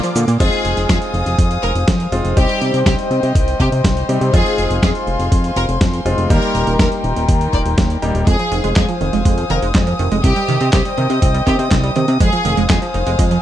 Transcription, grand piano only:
Already playing: F3 A#3 D4 F4
0.40 G#3 C4 D#4 F4
2.12 G#3 C4 D#4 F4
2.37 G3 C4 D#4 G4
4.09 G3 C4 D#4 G4
4.34 G#3 C4 D#4 F4
6.06 G#3 C4 D#4 F4
6.30 G3 A#3 D#4 G4
8.02 G3 A#3 D#4 G4

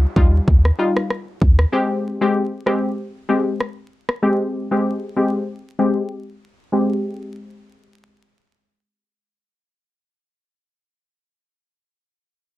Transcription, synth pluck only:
0.16 G3 D#4 F4
0.79 G3 D#4 F4
1.72 G#3 C4 G4
2.21 G#3 C4 G4
2.66 G#3 C4 G4
3.29 G#3 C4 G4
4.22 G#3 C4 G4
4.71 G#3 C4 G4
5.16 G#3 C4 G4
5.79 G#3 C4 G4
6.72 G#3 C4 G4

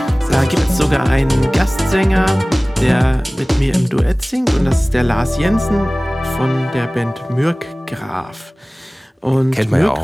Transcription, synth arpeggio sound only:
0.08 B3
0.21 B4
0.32 B4
0.45 B4
0.94 E4
1.06 E4
1.18 A#4
1.30 A#4
1.43 A#4
1.54 D4
1.79 E4
1.91 D4
2.03 A#3
2.16 A#4
2.28 A#4
2.40 A#4
2.89 E4
4.72 E4

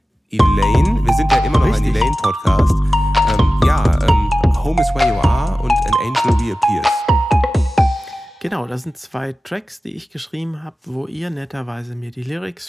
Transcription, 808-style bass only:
0.39 G1
0.74 G1
1.55 G1
2.47 G1
2.59 G1
2.70 G1
3.39 G1
3.62 G1
3.85 G1
4.08 F1
4.44 F1
5.24 F1

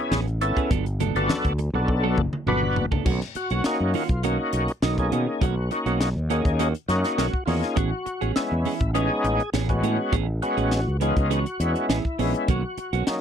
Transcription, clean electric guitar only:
0.12 E3 B3 C#4 G#4
0.27 muted clean electric guitar stroke
0.41 muted clean electric guitar stroke
0.57 B3 C#4 G#4
0.70 F#3 B3 D4 A4
1.00 F#3 B3 D4 A4
1.15 B3 D4 A4
1.45 muted clean electric guitar stroke
1.59 muted clean electric guitar stroke
1.74 muted clean electric guitar stroke
1.89 muted clean electric guitar stroke
2.04 F#3 B3 D4 A4
2.18 muted clean electric guitar stroke
2.47 F#3 B3 D4 A4
2.63 muted clean electric guitar stroke
2.76 muted clean electric guitar stroke
2.92 B3 D4 A4
3.06 D#3 A#3 C#4 F#4
3.36 muted clean electric guitar stroke
3.51 A#3 C#4 F#4
3.65 muted clean electric guitar stroke
3.94 D#3 A#3 C#4 F#4
4.23 D#3 A#3 C#4 F#4
4.39 muted clean electric guitar stroke
4.53 muted clean electric guitar stroke
4.83 D#3 A#3 C#4 F#4
4.98 muted clean electric guitar stroke
5.12 D#3 A#3 C#4 F#4
5.27 muted clean electric guitar stroke
5.41 D#3 A#3 C#4 F#4
5.56 muted clean electric guitar stroke
5.71 muted clean electric guitar stroke
5.86 A#3 C#4 F#4
6.00 muted clean electric guitar stroke
6.30 D#3 A#3 C#4 F#4
6.45 muted clean electric guitar stroke
6.59 D#3 A#3 C#4 F#4
6.88 muted clean electric guitar stroke
7.18 D#3 A#3 C#4 F#4
7.34 muted clean electric guitar stroke
7.47 D#3 A#3 C#4 F#4
7.62 muted clean electric guitar stroke
7.76 E3 B3 C#4 G#4
7.91 muted clean electric guitar stroke
8.06 muted clean electric guitar stroke
8.21 B3 C#4 G#4
8.36 muted clean electric guitar stroke
8.65 E3 B3 C#4 G#4
8.80 muted clean electric guitar stroke
8.94 E3 B3 C#4 G#4
9.10 muted clean electric guitar stroke
9.25 muted clean electric guitar stroke
9.53 E3 B3 C#4 G#4
9.69 muted clean electric guitar stroke
9.83 E3 B3 C#4 G#4
9.98 muted clean electric guitar stroke
10.12 E3 B3 C#4 G#4
10.28 muted clean electric guitar stroke
10.42 muted clean electric guitar stroke
10.57 B3 C#4 G#4
10.71 muted clean electric guitar stroke
11.00 E3 B3 C#4 G#4
11.16 muted clean electric guitar stroke
11.30 E3 B3 C#4 G#4
11.46 muted clean electric guitar stroke
11.60 muted clean electric guitar stroke
11.89 E3 B3 C#4 G#4
12.05 muted clean electric guitar stroke
12.19 E3 B3 C#4 G#4
12.35 muted clean electric guitar stroke
12.49 D#3 A#3 C#4 F#4
12.64 muted clean electric guitar stroke
12.78 muted clean electric guitar stroke
12.93 A#3 C#4 F#4
13.07 muted clean electric guitar stroke

